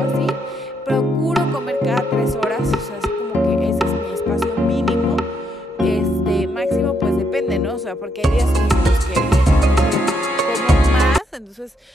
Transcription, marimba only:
0.00 0.11 C5 medium
0.90 1.03 G#4 medium
1.36 1.49 G#4 medium
1.67 1.79 C#5 medium
1.82 1.95 C5 medium
2.13 2.26 G#4 medium
2.43 2.56 A#4 medium
3.04 3.18 G#4 medium
3.35 3.48 C#5 loud
3.81 3.94 A#4 medium
4.12 4.24 G#4 medium
4.27 4.40 A#4 medium
4.57 4.71 C#5 medium
4.88 5.01 A#4 medium
5.80 5.93 F#4 loud
6.26 6.39 F#4 medium
6.57 6.69 C#5 medium
6.72 6.85 A#4 medium
7.02 7.15 F#4 medium
7.33 7.46 A#4 medium

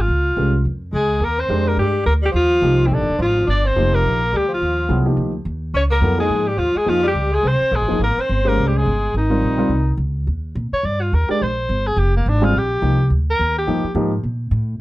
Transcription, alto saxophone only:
0.01 0.68 F4 medium
0.95 1.26 G#4 medium
1.24 1.41 A#4 medium
1.40 1.70 C5 medium
1.68 1.78 A#4 medium
1.79 2.05 G4 medium
2.06 2.14 A#4 medium
2.25 2.30 G4 medium
2.36 2.88 F4 medium
2.86 2.95 C4 medium
2.94 3.21 D4 medium
3.22 3.47 F4 medium
3.50 3.68 D5 medium
3.67 3.97 C5 medium
3.95 4.38 A#4 medium
4.36 4.51 G4 medium
4.54 5.04 F4 medium
5.76 5.83 C#5 medium
5.91 6.18 A#4 medium
6.20 6.49 G#4 medium
6.48 6.60 G4 medium
6.58 6.79 F4 medium
6.77 6.90 G#4 medium
6.89 7.05 F4 medium
7.07 7.36 G4 medium
7.35 7.49 G#4 medium
7.47 7.77 C5 medium
7.76 8.02 G#4 medium
8.03 8.22 A#4 medium
8.21 8.50 C5 medium
8.48 8.69 A#4 medium
8.68 8.79 G4 medium
8.77 9.15 G#4 medium
9.17 9.96 D#4 medium
10.73 10.87 C#5 medium
10.85 11.03 D5 medium
11.01 11.16 F4 medium
11.14 11.30 A#4 medium
11.31 11.44 D5 loud
11.42 11.88 C5 medium
11.87 12.00 G#4 medium
11.99 12.15 G4 medium
12.16 12.30 A#3 medium
12.28 12.46 D4 medium
12.44 12.59 F4 medium
12.58 13.12 G4 medium
13.30 13.55 A#4 medium
13.58 13.94 G4 medium

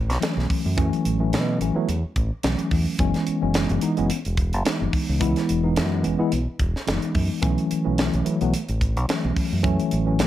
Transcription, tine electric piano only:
0.20 0.74 E3 medium
0.20 0.74 F#3 medium
0.20 0.74 A3 medium
0.20 0.74 C#4 medium
0.77 1.17 E3 loud
0.77 1.18 F#3 medium
0.77 1.18 A3 medium
0.77 1.18 C#4 loud
1.19 1.58 E3 medium
1.19 1.58 F#3 medium
1.19 1.58 A3 medium
1.19 1.59 C#4 medium
1.61 1.74 E3 medium
1.61 1.75 F#3 medium
1.61 1.75 A3 medium
1.61 1.76 C#4 medium
1.75 1.87 E3 loud
1.75 1.88 F#3 loud
1.75 1.87 A3 medium
1.75 1.88 B3 loud
1.88 1.95 A3 soft
2.43 2.96 E3 medium
2.43 2.97 F#3 medium
2.43 2.97 A3 medium
2.43 2.97 C#4 medium
2.99 3.40 E3 loud
2.99 3.40 G#3 medium
2.99 3.40 B3 medium
2.99 3.40 C#4 loud
3.41 3.80 E3 medium
3.41 3.80 G#3 medium
3.41 3.80 B3 medium
3.41 3.81 C#4 medium
3.82 3.96 E3 medium
3.82 3.96 G#3 medium
3.82 3.96 B3 medium
3.82 3.97 D#4 loud
3.97 4.09 E3 medium
3.97 4.09 G#3 medium
3.97 4.09 B3 medium
3.97 4.09 C#4 loud
4.10 4.18 B3 soft
4.10 4.18 C#4 soft
4.65 5.18 E3 medium
4.65 5.18 G#3 medium
4.65 5.19 B3 medium
4.65 5.19 D#4 medium
5.20 5.61 E3 loud
5.20 5.61 G#3 medium
5.20 5.61 B3 medium
5.20 5.62 E4 loud
5.63 6.02 E3 medium
5.63 6.02 G#3 medium
5.63 6.03 B3 medium
5.63 6.03 D#4 medium
6.03 6.17 E3 medium
6.03 6.18 G#3 medium
6.03 6.18 B3 medium
6.03 6.19 C#4 loud
6.19 6.31 E3 loud
6.19 6.31 G#3 medium
6.19 6.31 B3 medium
6.19 6.32 E4 loud
6.32 6.39 B3 soft
6.32 6.40 E4 soft
6.87 7.40 E3 medium
6.87 7.40 G#3 medium
6.87 7.40 B3 medium
6.87 7.40 D#4 medium
7.42 7.83 E3 loud
7.42 7.83 F#3 medium
7.42 7.83 A3 medium
7.42 7.83 C#4 loud
7.85 8.23 E3 medium
7.85 8.24 F#3 medium
7.85 8.24 A3 medium
7.85 8.24 C#4 medium
8.25 8.40 E3 medium
8.25 8.40 F#3 medium
8.25 8.40 A3 medium
8.25 8.40 E4 medium
8.41 8.53 E3 medium
8.41 8.53 F#3 medium
8.41 8.52 A3 medium
8.41 8.53 B3 loud
8.53 8.61 A3 soft
8.53 8.61 E4 soft
9.08 9.61 E3 medium
9.08 9.61 F#3 medium
9.08 9.62 A3 medium
9.08 9.62 C#4 medium
9.63 10.04 E3 loud
9.63 10.04 F#3 medium
9.63 10.04 A3 loud
9.63 10.04 C#4 loud
10.06 10.27 E3 medium
10.06 10.27 F#3 medium
10.06 10.27 A3 medium
10.06 10.27 C#4 medium

